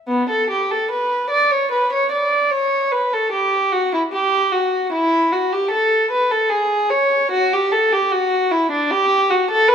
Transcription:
0.08 0.27 B3 medium
0.29 0.48 A4 medium
0.50 0.69 G4 medium
0.71 0.90 A4 medium
0.91 1.29 B4 medium
1.30 1.49 D5 medium
1.51 1.71 C#5 medium
1.71 1.90 B4 medium
1.93 2.11 C#5 medium
2.11 2.50 D5 medium
2.51 2.91 C#5 medium
2.91 3.11 B4 medium
3.13 3.32 A4 medium
3.32 3.71 G4 medium
3.72 3.92 F#4 medium
3.94 4.01 E4 medium
4.12 4.51 G4 medium
4.52 4.91 F#4 medium
4.92 5.31 E4 medium
5.32 5.51 F#4 medium
5.52 5.71 G4 medium
5.71 6.09 A4 medium
6.11 6.30 B4 medium
6.31 6.50 A4 medium
6.50 6.90 G#4 medium
6.90 7.31 C#5 medium
7.31 7.51 F#4 medium
7.53 7.73 G4 medium
7.72 7.92 A4 medium
7.92 8.12 G4 medium
8.12 8.52 F#4 medium
8.51 8.71 E4 medium
8.71 8.91 D4 medium
8.91 9.30 G4 medium
9.30 9.49 F#4 medium
9.51 9.69 A4 medium
9.68 9.75 B4 medium

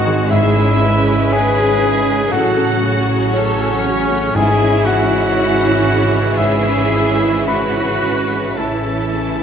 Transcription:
0.00 2.32 G#1 medium
0.00 0.26 G#2 medium
0.00 0.30 G#2 medium
0.00 0.07 D#3 medium
0.00 0.26 D#3 medium
0.00 2.32 G#3 medium
0.00 0.31 C4 medium
0.00 0.33 C4 medium
0.00 0.35 C4 medium
0.00 0.27 D#4 medium
0.00 0.33 D#4 medium
0.00 0.35 D#4 medium
0.00 0.31 F#4 loud
0.00 0.31 F#4 medium
0.00 0.31 F#4 loud
0.00 0.35 C5 medium
0.00 0.33 D#5 medium
0.00 0.35 D#5 medium
0.00 0.27 F#5 loud
0.00 0.31 F#5 medium
0.00 0.33 G#5 loud
0.00 1.55 G#5 medium
0.06 0.31 D#3 medium
0.06 0.81 G#4 medium
0.30 2.36 G#2 medium
0.30 2.29 G#2 medium
0.30 4.32 C#3 medium
0.30 2.30 C#4 medium
0.30 4.19 C#4 medium
0.30 2.27 E4 medium
0.30 1.34 E4 medium
0.30 0.82 G#4 medium
0.30 1.28 E5 loud
0.30 1.33 E5 medium
0.57 0.98 G#3 medium
0.57 2.56 C#4 medium
0.82 1.23 C#4 medium
0.82 1.31 G#4 medium
0.82 2.32 B4 medium
1.06 1.48 G#4 medium
1.06 1.80 C#5 medium
1.32 2.05 G#4 medium
1.32 2.34 G#4 loud
1.32 2.32 G#4 medium
1.32 1.72 C#5 medium
1.32 2.28 G#5 loud
1.32 2.31 G#5 loud
1.56 1.98 G#4 medium
1.56 2.35 G#5 medium
1.81 2.22 C#4 medium
1.81 3.07 C#5 medium
2.07 2.32 G#3 medium
2.07 2.36 G#4 medium
2.31 4.32 A1 medium
2.31 4.39 A2 medium
2.31 4.33 A2 medium
2.31 4.32 F#3 medium
2.31 4.19 F#3 medium
2.31 4.35 C#4 medium
2.31 3.05 F#4 loud
2.31 3.06 F#4 medium
2.31 2.82 A4 medium
2.31 3.29 F#5 loud
2.31 3.33 F#5 medium
2.57 2.97 A3 soft
2.57 4.61 C#4 medium
2.82 3.23 C#4 medium
2.82 3.32 F#4 medium
2.82 3.34 F#4 medium
3.07 3.49 F#4 medium
3.07 3.85 C#5 medium
3.33 4.38 C#4 medium
3.33 4.37 C#4 medium
3.33 4.09 F#4 medium
3.33 3.85 A4 medium
3.33 3.75 C#5 medium
3.33 4.36 C#5 medium
3.58 4.00 F#4 medium
3.58 4.40 F#5 medium
3.85 4.26 C#4 medium
3.85 4.35 C#4 medium
3.85 5.10 C#5 medium
4.11 4.36 A3 medium
4.11 4.40 F#4 medium
4.34 8.58 G#1 medium
4.34 6.32 G#2 medium
4.34 5.82 G#2 medium
4.34 8.26 G#2 medium
4.34 8.54 C#3 medium
4.34 8.57 E3 medium
4.34 8.54 C#4 medium
4.34 6.33 E4 medium
4.34 8.54 E4 medium
4.34 4.87 G#4 medium
4.34 4.82 G#5 loud
4.34 4.85 G#5 loud
4.61 5.01 G#3 medium
4.61 6.63 C#4 medium
4.85 5.26 C#4 medium
4.85 6.37 F#4 loud
4.85 6.39 F#4 loud
4.85 6.37 F#5 medium
4.85 6.33 F#5 loud
5.11 5.51 E4 medium
5.11 5.85 C#5 medium
5.35 5.76 C#5 medium
5.61 6.01 E4 medium
5.86 6.27 C#4 medium
5.86 7.19 C#5 medium
6.13 6.53 G#3 medium
6.37 8.55 G#2 medium
6.37 8.63 G#3 medium
6.37 7.47 E4 medium
6.37 7.46 E4 medium
6.37 7.47 G#4 medium
6.37 7.47 E5 medium
6.37 7.43 E5 medium
6.64 8.86 C#4 medium
6.64 7.08 C#4 medium
6.91 7.36 G#3 medium
7.20 7.65 E4 medium
7.20 8.03 C#5 medium
7.47 8.55 F#4 medium
7.47 8.59 B4 medium
7.47 8.59 B4 loud
7.47 7.93 C#5 medium
7.47 8.58 B5 medium
7.47 8.54 B5 loud
7.76 8.20 E4 soft
8.03 8.47 C#4 soft
8.03 9.40 C#5 medium
8.31 8.58 G#3 soft
8.56 9.42 A1 medium
8.56 9.42 A2 medium
8.56 9.42 C#3 medium
8.56 9.42 E3 medium
8.56 9.42 C#4 soft
8.56 9.42 C#4 medium
8.56 9.42 E4 soft
8.56 9.42 E4 medium
8.56 9.42 A4 medium
8.56 9.42 A5 medium
8.84 9.28 E3 soft
8.84 9.42 C#4 soft
9.13 9.42 C#4 soft

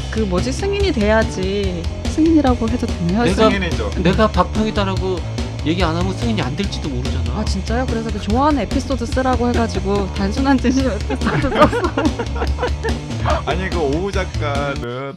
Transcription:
0.00 0.16 C2 medium
0.17 0.37 C2 loud
0.17 kick medium
0.17 crash medium
0.38 0.58 C2 loud
0.38 kick loud
0.38 snare loud
0.38 crash medium
0.59 0.79 D2 medium
0.59 kick medium
0.59 crash medium
0.80 1.00 D2 medium
0.80 kick loud
0.80 crash medium
1.00 1.21 D2 medium
1.00 kick loud
1.00 crash medium
1.22 1.42 D3 loud
1.22 kick loud
1.22 snare loud
1.22 crash medium
1.43 1.62 F1 loud
1.43 kick loud
1.43 crash medium
1.63 1.83 F1 loud
1.63 kick loud
1.63 crash medium
1.84 2.04 F1 loud
1.84 kick medium
1.84 crash medium
2.05 2.25 F1 medium
2.05 kick loud
2.05 snare loud
2.05 crash medium
2.25 2.46 F1 medium
2.25 kick medium
2.25 crash medium
2.47 2.66 F1 medium
2.47 kick loud
2.47 crash medium
2.67 2.87 F1 loud
2.67 kick medium
2.67 crash medium
2.88 3.08 F2 loud
2.88 kick loud
2.88 snare loud
2.88 crash medium
3.09 3.29 C2 loud
3.09 kick medium
3.09 crash medium
3.30 3.50 D2 loud
3.30 kick loud
3.30 crash medium
3.51 3.71 D2 medium
3.51 kick medium
3.51 crash medium
3.72 3.91 D2 medium
3.72 kick loud
3.72 snare loud
3.72 crash medium
3.92 4.12 D2 medium
3.92 kick medium
3.92 crash medium
4.13 4.33 D2 medium
4.13 kick loud
4.13 crash medium
4.34 4.54 D2 medium
4.34 kick loud
4.34 crash medium
4.55 4.75 D3 loud
4.55 kick loud
4.55 snare loud
4.55 crash medium
4.76 4.96 A2 loud
4.76 kick medium
4.76 crash medium
4.96 5.16 A1 loud
4.96 kick loud
4.96 crash medium
5.17 5.37 A1 medium
5.17 kick medium
5.17 crash medium
5.38 5.58 A1 medium
5.38 kick loud
5.38 snare loud
5.38 crash medium
5.59 5.79 A1 medium
5.59 kick medium
5.59 crash medium
5.80 6.00 A1 medium
5.80 kick loud
5.80 crash medium
6.01 6.20 A1 medium
6.01 kick loud
6.01 crash medium
6.22 6.42 A2 medium
6.22 kick loud
6.22 snare loud
6.22 crash medium
6.43 6.62 A#1 loud
6.43 kick medium
6.43 crash medium
6.64 6.83 C2 loud
6.64 kick loud
6.64 crash medium
6.84 7.04 C2 medium
6.84 kick medium
6.84 crash medium
7.05 7.25 E2 medium
7.05 kick loud
7.05 snare loud
7.05 crash medium
7.26 7.46 D2 medium
7.26 kick medium
7.26 crash medium
7.47 7.66 D2 medium
7.47 kick loud
7.47 crash medium
7.68 7.87 D2 medium
7.68 kick loud
7.68 crash medium
7.88 8.08 D3 medium
7.88 kick loud
7.88 snare loud
7.88 crash medium
8.09 8.29 F1 loud
8.09 kick medium
8.09 crash medium
8.30 8.50 F1 loud
8.30 kick loud
8.30 crash medium
8.51 8.70 F1 medium
8.51 kick medium
8.51 crash medium
8.71 8.91 F1 medium
8.71 kick loud
8.71 snare loud
8.71 crash medium
8.91 9.11 F1 loud
8.91 kick medium
8.91 crash medium
9.12 9.32 F1 medium
9.12 kick loud
9.12 crash medium
9.33 9.53 F1 loud
9.33 kick loud
9.33 crash medium
9.54 9.74 F2 medium
9.54 kick loud
9.54 snare loud
9.54 crash loud
9.74 9.95 C2 loud
9.74 kick medium
9.74 crash medium
9.95 10.16 D2 loud
9.95 kick loud
9.95 crash medium
10.16 10.37 D2 loud
10.16 kick medium
10.16 crash medium
10.37 10.57 D2 medium
10.37 kick loud
10.37 snare loud
10.37 crash medium
10.58 10.79 D2 medium
10.58 kick medium
10.58 crash medium
10.80 11.00 D2 medium
10.80 kick loud
10.80 crash loud
11.00 11.20 D2 medium
11.00 kick medium
11.00 crash medium
11.21 11.41 D3 medium
11.21 kick loud
11.21 snare loud
11.21 crash medium
11.42 11.62 G#1 loud
11.42 kick medium
11.42 crash medium
11.63 11.83 A1 loud
11.63 kick loud
11.63 crash medium
11.84 12.04 A1 medium
11.84 kick medium
11.84 crash medium
12.05 12.25 A1 medium
12.05 kick loud
12.05 snare loud
12.05 crash medium
12.26 12.46 C#2 loud
12.26 kick medium
12.26 crash medium
12.47 12.67 D2 medium
12.47 kick loud
12.47 crash medium
12.68 12.87 D2 loud
12.68 kick loud
12.68 crash medium
12.89 13.08 D3 medium
12.89 kick loud
12.89 snare loud
12.89 crash loud
13.10 13.29 A2 medium
13.10 snare medium
13.20 floor tom medium
13.30 13.44 D2 medium
13.30 kick loud
13.30 crash medium
13.51 13.65 D2 loud
13.51 kick medium
13.51 crash medium
13.72 14.00 D2 medium
13.72 kick loud
13.72 snare loud
13.72 crash medium
13.93 kick medium
13.93 crash medium
14.13 14.28 D2 medium
14.13 kick loud
14.13 crash medium
14.34 14.49 A2 medium
14.34 kick loud
14.34 crash medium
14.55 14.84 D3 medium
14.55 kick loud
14.55 snare loud
14.55 crash medium
14.76 kick medium
14.76 crash medium

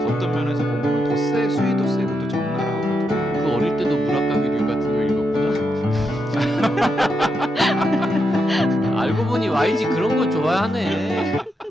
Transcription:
0.00 0.82 D3 medium
0.08 0.83 B2 medium
0.08 0.58 B3 medium
0.33 0.82 D4 medium
0.59 1.33 B3 medium
0.83 1.59 D3 medium
0.83 1.56 D4 soft
1.10 1.57 F#4 soft
1.34 1.56 B3 soft
1.57 2.33 C3 medium
1.57 2.07 G3 soft
1.83 2.32 E4 soft
2.08 2.81 G3 soft
2.33 3.06 E3 medium
2.33 3.06 E4 soft
2.58 3.06 G4 soft
2.83 3.08 G3 medium
3.08 4.57 D2 medium
3.08 3.84 D3 medium
3.08 3.60 A3 medium
3.08 3.34 D4 medium
3.08 4.08 F#4 medium
3.34 3.84 D4 medium
3.60 4.33 A3 soft
3.84 5.33 D3 medium
3.84 4.84 D4 medium
4.09 5.62 F#4 medium
4.34 4.56 A3 medium
4.58 5.58 D2 medium
4.58 5.08 A3 medium
4.85 5.35 D4 soft
5.09 6.06 A3 medium
5.34 6.83 D3 medium
5.34 6.07 D4 soft
5.59 5.84 G2 medium
5.83 6.07 A2 medium
6.08 6.84 B2 medium
6.08 6.58 B3 medium
6.33 6.84 D4 medium
6.59 7.33 B3 medium
6.85 7.59 D3 medium
6.85 7.57 D4 medium
7.10 7.57 F#4 medium
7.35 7.56 B3 medium
7.59 8.34 C3 medium
7.59 8.32 E3 medium
7.59 8.09 G3 medium
7.59 7.83 E4 medium
7.59 9.07 G4 medium
7.85 8.33 E4 soft
8.10 9.09 G3 medium
8.34 9.06 E3 medium
8.34 9.06 E4 medium
8.59 8.83 C3 medium
8.83 9.08 B2 medium
9.08 10.58 A2 medium
9.34 10.56 E4 medium
9.59 10.56 A4 medium
9.84 10.56 E3 medium
10.10 10.56 C4 medium
10.58 11.40 G2 medium
10.85 11.40 D4 medium
11.10 11.40 F#4 medium
11.33 11.40 D3 medium

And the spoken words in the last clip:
어떤 면에서 보면은 더세 수위도 세고 음. 더 적나라하거든요. 음. 그 어릴 때도 무라카미 류 같은 거 읽었구나. 알고 보니 YG 그런 거 좋아하네.